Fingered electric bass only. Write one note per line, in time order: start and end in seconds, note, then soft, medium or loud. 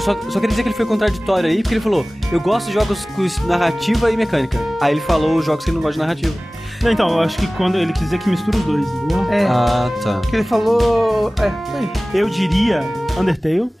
0.00 0.13 A#1 loud
0.22 0.41 A#2 medium
0.51 0.70 A#1 loud
0.80 0.99 A#2 medium
1.08 1.28 A#1 loud
1.37 1.46 A#2 medium
1.51 1.61 A#2 loud
1.65 1.85 A#1 loud
1.95 2.33 C#2 loud
2.52 2.71 C#3 medium
2.81 3.00 C#2 loud
3.09 3.28 C#3 medium
3.38 3.57 C#2 loud
3.66 3.76 C#3 medium
3.81 3.90 C#3 medium
3.95 4.15 C#2 loud
4.24 4.43 C2 medium
4.52 4.72 C#2 loud
4.82 5.01 C#3 medium
5.10 5.29 C#2 loud
5.39 5.58 C#3 loud
5.67 5.86 C#2 loud
5.96 6.05 C#3 medium
6.11 6.20 C#3 medium
6.24 6.44 F#1 medium
6.54 6.92 G#1 medium
7.10 7.29 G#2 medium
7.38 7.58 G#1 medium
7.67 7.87 G#2 loud
7.96 8.15 G#1 loud
8.25 8.34 G#2 loud
8.38 8.48 G#2 medium
8.53 8.72 G#2 medium
8.82 9.01 F#1 medium
9.10 9.29 G#1 loud
9.40 9.58 G#2 medium
9.67 9.86 G#1 loud
9.96 10.15 G#2 medium
10.24 10.43 G#1 medium
10.53 10.62 G#2 medium
10.68 10.77 G#2 loud
10.81 11.00 G#1 medium
11.10 11.29 C2 medium
11.38 11.57 C#2 loud
11.68 11.86 C#3 medium
11.95 12.14 C#2 loud
12.24 12.43 C#3 loud
12.52 12.71 C#2 loud
12.80 12.90 C#3 loud
12.95 13.05 C#3 loud
13.09 13.28 C#2 medium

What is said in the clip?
Só, só queria dizer que ele foi contraditório aí, porque ele falou: Eu gosto de jogos com narrativa e mecânica. Aí ele falou os jogos que ele não gosta de narrativa. Não, então, eu acho que quando ele quis dizer que mistura os dois, entendeu? É. Ah, tá. Que ele falou. É, isso aí. Eu diria Undertale.